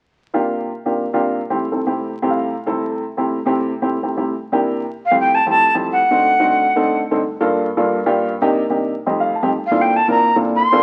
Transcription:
0.34 upright piano C3 A#3 D4 F4 G4
0.85 upright piano C3 A#3 D4 F4 G4
1.13 upright piano C3 A#3 D4 F4 G4
1.50 upright piano C3 A3 C4 E4 G4
1.71 upright piano C3 A3 C4 E4 A4
1.86 upright piano C3 A3 C4 E4 G4
2.22 upright piano C3 A3 C4 E4 G4
2.30 upright piano F5
2.66 upright piano C3 A3 C4 E4 A4
3.17 upright piano C3 A3 C4 E4 G4
3.46 upright piano C3 A3 C4 E4 G4
3.82 upright piano C3 A3 C4 E4 G4
4.03 upright piano C3 A3 C4 E4 G4
4.17 upright piano C3 A3 C4 E4 G4
4.52 upright piano C3 A#3 D4 E4 G4
5.06 flute F5
5.11 upright piano F2 A3 C4 E4 G4
5.20 flute G5
5.35 flute A5
5.46 upright piano F2 A3 C4 E4 G4, flute A5
5.75 upright piano F2 A3 C4 E4 G4
5.92 flute F#5
6.11 upright piano D3 A3 C4 D#4 F#4
6.39 upright piano D3 A3 C4 D#4 F#4
6.76 upright piano D3 A3 C4 D#4 A4
7.11 upright piano D3 A3 C4 D#4 A4
7.40 upright piano G2 A#3 D4 F4 A4
7.77 upright piano G2 A#3 D4 F4 A4
8.06 upright piano G2 A#3 D4 F4 G4
8.42 upright piano C3 A#3 D4 D#4 G4
8.70 upright piano C3 A#3 D4 D#4 G4
9.06 upright piano F2 A3 C4 D#4 G4 D#5
9.20 upright piano F5
9.35 upright piano A5
9.43 upright piano F2 A3 C4 D#4 G4
9.66 flute F5
9.71 upright piano A#2 C4 D4 E4 F4 A4
9.82 flute G5
9.96 flute A5
10.08 upright piano A#2 C4 D4 E4 F4 A#4, flute A#5
10.36 upright piano A#2 C4 D4 E4 F4 A4
10.56 flute C6
10.72 upright piano G2 A#3 C4 D4 F4 A4

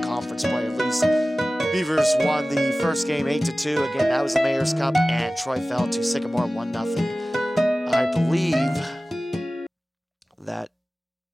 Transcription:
Already playing: steel-string acoustic guitar B2 F#3 B3 D#4 F#4
0.21 steel-string acoustic guitar D#4
0.43 steel-string acoustic guitar F#3 B3, resonator guitar played with a steel bar C#5
0.79 resonator guitar played with a steel bar B4
1.02 steel-string acoustic guitar F#3 D#4, resonator guitar played with a steel bar D#5
1.38 steel-string acoustic guitar B3, resonator guitar played with a steel bar B4
1.60 steel-string acoustic guitar F#2 A#4, resonator guitar played with a steel bar C#5
1.98 steel-string acoustic guitar C#4, resonator guitar played with a steel bar D#5
2.20 steel-string acoustic guitar F#3 A#3, resonator guitar played with a steel bar C#5
2.57 resonator guitar played with a steel bar C#5
2.80 steel-string acoustic guitar F#3 C#4, resonator guitar played with a steel bar A#4
3.19 steel-string acoustic guitar A#3
3.41 steel-string acoustic guitar E3 G#4
3.76 steel-string acoustic guitar G#4, resonator guitar played with a steel bar B4
3.99 steel-string acoustic guitar B3 E4, resonator guitar played with a steel bar D#5
4.36 resonator guitar played with a steel bar E5
4.60 steel-string acoustic guitar D#3
4.95 steel-string acoustic guitar E3, resonator guitar played with a steel bar F#5
5.19 steel-string acoustic guitar F#2 A#4
5.56 steel-string acoustic guitar C#4
5.78 steel-string acoustic guitar F#3 A#3
6.37 steel-string acoustic guitar F#3 C#4
6.74 steel-string acoustic guitar A#3
6.96 steel-string acoustic guitar E3 G#3 B3 G#4
7.34 steel-string acoustic guitar G#4, resonator guitar played with a steel bar B4
7.57 steel-string acoustic guitar G#3 B3, resonator guitar played with a steel bar D#5
7.93 resonator guitar played with a steel bar E5
8.16 steel-string acoustic guitar E3
8.52 steel-string acoustic guitar D#3, resonator guitar played with a steel bar F5
8.75 steel-string acoustic guitar C#3 G#4
9.11 steel-string acoustic guitar F4
9.33 steel-string acoustic guitar G#3 C#4

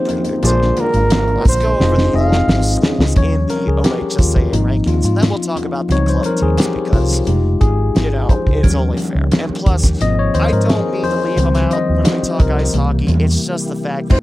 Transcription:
Already playing: tonewheel organ D#3 F3 A#3 D#4, tine electric piano A#3 C4 C#4 D#4 G4 C5, flugelhorn C5
0.09 closed hi-hat, high conga
0.25 closed hi-hat, high conga
0.42 fingered electric bass A#1, tonewheel organ D3 G#3 F4, tine electric piano A#3 D4 F4 G#4 D5, flugelhorn C5, closed hi-hat, muted conga
0.62 snare
0.77 flugelhorn A#4, closed hi-hat, muted conga
0.94 fingered electric bass G#1, closed hi-hat
1.10 snare, closed hi-hat, high conga
1.28 closed hi-hat
1.45 fingered electric bass A#1, flugelhorn C5, kick, open hi-hat, muted conga
1.62 closed hi-hat
1.80 fingered electric bass F1, tonewheel organ D#3 C4, tine electric piano C4 D#4 F4 G#4 D#5, snare, low conga
1.98 snare
2.13 fingered electric bass F1, tine electric piano C4 D#4 F4 G#4 D#5, flugelhorn F5, muted conga
2.32 snare
2.48 fingered electric bass G#1, snare, high conga
2.82 snare, high conga
2.98 fingered electric bass C#2, snare, high conga
3.16 fingered electric bass D#2, tine electric piano F3 G3 C#4 C#5, kick, closed hi-hat, muted conga
3.49 tine electric piano A#4, closed hi-hat, muted conga
3.67 fingered electric bass C#2, tine electric piano G#4
3.84 tine electric piano G4, snare, closed hi-hat, high conga
4.01 muted fingered electric bass stroke
4.18 fingered electric bass D#2, tine electric piano F4, kick, closed hi-hat
4.36 kick
4.52 fingered electric bass G#1, tine electric piano F3 A#3 C4 D#4, closed hi-hat, low conga
4.86 fingered electric bass D#2, tine electric piano F4, closed hi-hat, muted conga
5.04 fingered electric bass G#2, tine electric piano F4, closed hi-hat
5.20 snare, closed hi-hat, high conga
5.56 closed hi-hat, high conga
5.89 fingered electric bass C#2, tine electric piano F3 G3 C4 D#4 C#5, closed hi-hat, muted conga
6.09 tine electric piano C5
6.23 tine electric piano A#4, closed hi-hat, muted conga
6.42 fingered electric bass D#2, tine electric piano G#4
6.57 tine electric piano G4, snare, closed hi-hat, high conga
6.76 muted fingered electric bass stroke
6.93 fingered electric bass C2, tine electric piano F4, kick, open hi-hat
7.11 snare
7.27 fingered electric bass F1, tine electric piano G#3 D#4 G4, closed hi-hat, low conga
7.61 fingered electric bass G#1, tine electric piano G#4, kick, closed hi-hat, muted conga
7.95 fingered electric bass G#1, snare, closed hi-hat, high conga
8.29 tine electric piano C5, kick, closed hi-hat, high conga
8.46 fingered electric bass C#2, kick
8.63 fingered electric bass D#2, tonewheel organ D#3 A#3 C#4 G4, tine electric piano F3 G3 C#4, kick, closed hi-hat, muted conga
8.97 closed hi-hat, muted conga
9.15 fingered electric bass C#2
9.32 snare, closed hi-hat, high conga
9.49 muted fingered electric bass stroke
9.66 fingered electric bass D#2, kick, closed hi-hat, muted conga
9.84 kick, snare
10.00 fingered electric bass G#1, tine electric piano F3 A#3 C4 D#5, tonewheel organ C4 F4 G#4, closed hi-hat, low conga
10.19 tine electric piano C#5
10.34 fingered electric bass D#2, tine electric piano C5, closed hi-hat, muted conga
10.52 fingered electric bass G#2, tine electric piano A#4, closed hi-hat
10.68 tine electric piano G#4, snare, closed hi-hat, high conga
11.03 tine electric piano C5, open hi-hat, high conga
11.37 fingered electric bass C#2, tine electric piano D#3 F3 G3 C4, tonewheel organ G4, closed hi-hat, muted conga
11.55 snare, closed hi-hat
11.71 tine electric piano D#5, closed hi-hat, muted conga
11.89 fingered electric bass D#2
12.05 snare, closed hi-hat, high conga
12.23 muted fingered electric bass stroke
12.39 fingered electric bass C2, tine electric piano A#4, kick, closed hi-hat, muted conga
12.58 snare
12.73 fingered electric bass C2, tonewheel organ C3 A#3 E4, tine electric piano E3 G3 A#3, closed hi-hat, low conga
13.07 fingered electric bass E2, closed hi-hat, muted conga, low conga
14.10 fingered electric bass F1, tonewheel organ C3 G#3 D#4 F4, tine electric piano G#3 C4 D#4 F4 C5, flugelhorn C5, kick, crash, muted conga

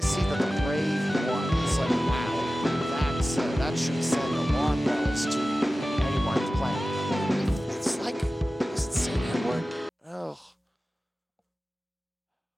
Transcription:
Already playing: lead electric guitar D5
0.00 distorted electric guitar G2 D3 G3, transistor combo organ G4 B4 D5, kick, open hi-hat
0.12 snare
0.20 kick, open hi-hat
0.34 lead electric guitar F#5
0.39 distorted electric guitar G2 D3 G3, snare, open hi-hat
0.51 lead electric guitar G5
0.57 distorted electric guitar G2 D3 G3, kick, open hi-hat
0.77 distorted electric guitar G2 D3 G3, open hi-hat
0.96 open hi-hat
1.10 distorted electric guitar G2 D3 G3, lead electric guitar F#5
1.14 snare, open hi-hat
1.29 distorted electric guitar G2, lead electric guitar E5
1.33 distorted electric guitar D3 G3, open hi-hat
1.49 distorted electric guitar E2 B2 E3, transistor combo organ E4 G#4 B4, lead electric guitar C#5, kick, crash
1.63 snare
1.71 kick, open hi-hat
1.86 distorted electric guitar E2 B2 E3, lead electric guitar B4, open hi-hat
1.90 snare
2.07 distorted electric guitar E2 B2 E3, kick, open hi-hat
2.24 distorted electric guitar E2 B2 E3, lead electric guitar B4, open hi-hat
2.37 snare
2.47 open hi-hat
2.62 distorted electric guitar E2 B2 E3, lead electric guitar E5, snare, open hi-hat
2.81 distorted electric guitar E2 B2 E3, lead electric guitar E5, open hi-hat
2.99 distorted electric guitar E2 B2 E3, kick, open hi-hat
3.20 kick, open hi-hat
3.36 distorted electric guitar E2 B2 E3, snare, open hi-hat
3.56 distorted electric guitar E2 B2 E3, kick, open hi-hat
3.73 distorted electric guitar E2 B2 E3, open hi-hat
3.94 open hi-hat
4.10 distorted electric guitar E2 B2 E3, lead electric guitar C#5, snare, open hi-hat
4.30 distorted electric guitar E2 B2 E3, lead electric guitar D5, open hi-hat
4.48 distorted electric guitar D3 A3 D4, transistor combo organ D4 F#4 A4, kick, open hi-hat
4.58 snare
4.67 kick, open hi-hat
4.85 distorted electric guitar D3 A3 D4, lead electric guitar F#5, snare, open hi-hat
5.04 distorted electric guitar D3 A3 D4, kick, open hi-hat
5.23 distorted electric guitar D3 A3 D4, lead electric guitar E5, open hi-hat
5.43 open hi-hat
5.59 distorted electric guitar D3 A3 D4, snare, open hi-hat
5.77 distorted electric guitar D3 A3 D4, open hi-hat
5.83 lead electric guitar D5
5.98 distorted electric guitar G2 D3 G3, transistor combo organ D4 G4 B4, kick, open hi-hat
6.03 lead electric guitar C#5
6.16 kick, open hi-hat
6.35 distorted electric guitar G2 D3 G3, snare, open hi-hat
6.40 lead electric guitar B4
6.54 distorted electric guitar G2 D3 G3, kick, open hi-hat
6.72 distorted electric guitar G2 D3 G3, open hi-hat
6.76 lead electric guitar B4
6.92 open hi-hat
7.09 distorted electric guitar G2 D3 G3, snare
7.15 lead electric guitar A4
7.29 distorted electric guitar G2 D3 G3, snare
7.47 transistor combo organ E4 G#4 B4, kick, open hi-hat
7.68 snare
7.86 snare, open hi-hat
8.14 snare
8.23 kick, open hi-hat
8.41 kick
8.60 snare, open hi-hat
8.78 kick
8.95 distorted electric guitar E2 B2 E3, transistor combo organ E4, kick, crash
9.00 transistor combo organ G#4 B4
9.14 distorted electric guitar B2 F#3 B3, kick, ride
9.32 distorted electric guitar E2 B2 E3, snare, ride
9.52 muted distorted electric guitar stroke, ride
9.71 ride

